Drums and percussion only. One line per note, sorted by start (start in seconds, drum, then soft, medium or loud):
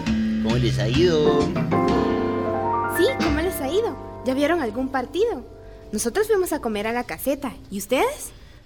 0.06 ride medium
0.49 ride medium
0.94 ride soft
1.40 hi-hat pedal medium
1.55 mid tom medium
1.71 floor tom medium
1.88 kick medium
1.88 crash medium
3.19 snare soft
3.27 kick medium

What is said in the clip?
¿Cómo les ha ido? Sí, ¿cómo les ha ido? ¿Ya vieron algún partido? Nosotros fuimos a comer a la caseta. ¿Y ustedes?